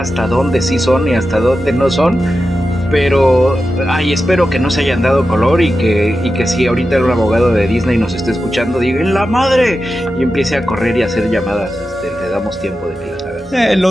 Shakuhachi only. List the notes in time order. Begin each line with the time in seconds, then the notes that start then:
0.06 A#4
4.67 B4
6.96 A4
7.09 A#4
8.12 G#4
9.26 A#4
10.42 B4
11.58 C5
11.69 C#5
12.73 G#4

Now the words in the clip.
hasta dónde sí son y hasta dónde no son. Pero, ay, espero que no se hayan dado color y que, y que si ahorita un abogado de Disney nos esté escuchando, diga, ¡en la madre! Y empiece a correr y hacer llamadas, este, le damos tiempo de que las hagas. Eh, lo